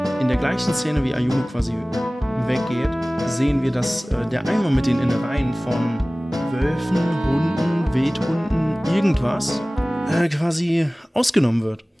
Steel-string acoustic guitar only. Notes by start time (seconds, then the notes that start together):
0.04 D3 F#3 B3
0.67 D3 F#3 B3
1.31 D3 F#3 B3
1.93 E3 A3 B3
2.55 E3 A3 B3
3.20 E3 G#3 B3
3.83 E3 G#3 B3
4.46 E3 A3 C#4
5.09 E3 A3 C#4
5.71 E3 A3 C#4
6.32 E3 A3 C#4
6.95 D#3 F#3 B3
7.56 D#3 F#3 B3
8.21 D#3 F#3 B3
8.85 D#3 F#3 B3
9.48 E3 G#3 C#4
10.12 E3 G#3 C#4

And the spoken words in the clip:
in der gleichen Szene, wie Ayumu quasi weggeht, sehen wir, dass äh, der Eimer mit den Innereien von Wölfen, Hunden, Wildhunden, irgendwas äh, quasi ausgenommen wird.